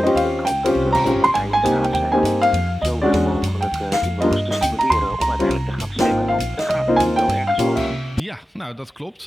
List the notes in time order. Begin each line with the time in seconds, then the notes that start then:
Already playing: F2
0.03 C4 C#4 F4 G4 D#5, ride
0.15 D#2 F5, ride
0.45 C#2 G5, hi-hat pedal, ride
0.65 C4 C#4 F4 G4, ride
0.75 C2
0.92 A#5, kick, crash
1.04 A#1 C4 C#4 F4 G4, hi-hat pedal
1.15 G1
1.24 D#1 C6, ride
1.34 G#1 G#5, ride
1.53 G#5
1.63 C2 A#3 C4 D#4 G4, hi-hat pedal, ride
1.83 G5, ride
1.93 D#2 G5, ride
2.12 A#3 C4 D#4 G4 G#5
2.23 G2, hi-hat pedal, ride
2.42 F5, ride
2.52 F2, ride
2.82 D#2 D#5, hi-hat pedal, ride
3.02 G#3 C#4 D4 F#4 D5
3.13 E2, snare, ride
3.32 kick
3.42 F#2, hi-hat pedal, ride
3.61 G5, ride
3.71 D#2, ride
3.92 F5, snare, ride
4.02 F2, hi-hat pedal
4.21 G3 A#3 D4 F4 D#5, ride
4.31 G2, ride
4.51 D#5, snare
4.61 D2 G5, hi-hat pedal, ride
4.79 A#5, muted upright bass stroke, ride
4.90 D#2 C6, ride
5.00 C#2
5.10 A#1
5.20 C#2 A#5, hi-hat pedal, ride
5.39 G3 C4 C#4 F4, ride
5.48 C2, ride
5.79 G1, hi-hat pedal, ride
5.98 A#3 C4 D#4 F4 G5, snare, ride
6.09 G#1
6.28 F5
6.39 A#1, hi-hat pedal, ride
6.59 D#5, muted upright bass stroke, snare, ride
6.69 C2 D#5, ride
6.88 A#3 C4 D#4 F4
6.96 D#2 G#5, hi-hat pedal, ride
7.16 G5, ride
7.28 G2, ride
7.47 F5
7.58 A#2 A#3 C#4 F4 G4, hi-hat pedal, ride
7.76 E5, kick, crash
7.88 C3